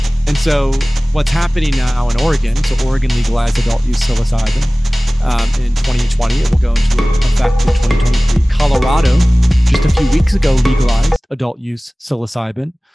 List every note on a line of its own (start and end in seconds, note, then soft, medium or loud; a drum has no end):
0.00 6.51 D#1 medium
0.04 shaker soft
0.27 shaker soft
0.35 open hi-hat medium
0.50 shaker soft
0.73 shaker soft
0.81 open hi-hat medium
0.96 shaker soft
1.27 open hi-hat medium
1.42 shaker medium
1.64 shaker soft
1.72 open hi-hat medium
1.87 shaker soft
2.10 shaker soft
2.18 open hi-hat medium
2.33 shaker soft
2.56 shaker soft
2.64 open hi-hat medium
2.79 shaker soft
3.10 open hi-hat medium
3.24 shaker medium
3.47 shaker soft
3.55 open hi-hat medium
3.70 shaker soft
3.93 shaker soft
4.01 open hi-hat medium
4.16 shaker soft
4.39 shaker soft
4.46 open hi-hat medium
4.62 shaker soft
4.85 shaker soft
4.93 open hi-hat medium
5.07 shaker medium
5.31 shaker soft
5.39 open hi-hat medium
5.54 shaker medium
5.77 shaker soft
5.84 open hi-hat medium
5.99 open hi-hat soft
5.99 shaker soft
6.22 shaker soft
6.30 open hi-hat medium
6.45 shaker medium
6.52 7.89 D#1 loud
6.52 kick loud
6.76 open hi-hat medium
6.91 shaker medium
6.98 cross-stick loud
7.14 shaker soft
7.22 open hi-hat medium
7.37 shaker medium
7.44 low woodblock medium
7.60 shaker soft
7.67 kick medium
7.67 open hi-hat medium
7.67 low woodblock medium
7.83 shaker medium
7.90 9.04 D#1 loud
7.90 cross-stick loud
8.06 shaker soft
8.14 open hi-hat medium
8.29 shaker medium
8.36 kick loud
8.60 open hi-hat medium
8.74 kick medium
8.74 low woodblock medium
8.74 shaker medium
8.82 cross-stick loud
8.97 shaker soft
9.05 9.50 A#1 medium
9.05 open hi-hat medium
9.20 shaker medium
9.43 shaker soft
9.51 9.72 A#1 loud
9.51 kick loud
9.51 open hi-hat medium
9.66 shaker medium
9.74 11.16 D#1 loud
9.74 cross-stick loud
9.89 kick loud
9.89 shaker soft
9.97 open hi-hat medium
9.97 low woodblock medium
10.12 shaker medium
10.20 kick loud
10.43 open hi-hat medium
10.57 shaker medium
10.65 cross-stick loud
10.80 shaker soft
10.89 open hi-hat medium
11.04 shaker medium
11.12 low woodblock medium